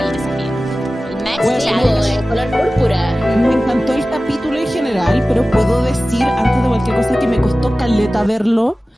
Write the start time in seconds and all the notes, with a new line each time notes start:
Already playing: C2 C3 E3 G3 B3 D4 E4 A4 D5 E5 F#5
0.00 G4
1.38 A4 E5
1.83 A1 E3 A3 C4 E4
2.52 A4 F#5
2.76 A1
3.22 G4 E5
3.44 E4 C5
5.06 A1 F#4 D5
5.52 B1 E3 F#3 B3 B4 E5
6.21 B4 G5
6.45 B1 B4 F#5
6.90 G4 E5
7.14 F#4 D#5
7.37 B1 D#3 F#3 B3 D#4